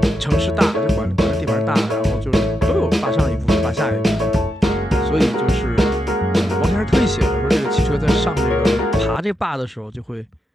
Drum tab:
HH |x-x-x-x-xxx-xxx-|x-x-x-x-xxx-xxx-|x-x-x-x-xxx-xxx-|x-x-x-x-x-x-x-x-|
SD |o---o---o---o-o-|o---o---o---o---|o---o---o---o-o-|o---o---o---o-o-|
BD |o-o---o-o-----o-|o-o---o-o-----o-|o-o---o-o-----o-|o-o---o-o-----o-|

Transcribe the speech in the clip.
城市大，就管管的地盘大，然后就是都有坝上一部分，坝下一部分。所以就是，呃，王先生特意写了说，这个汽车在上这个爬这坝的时候就会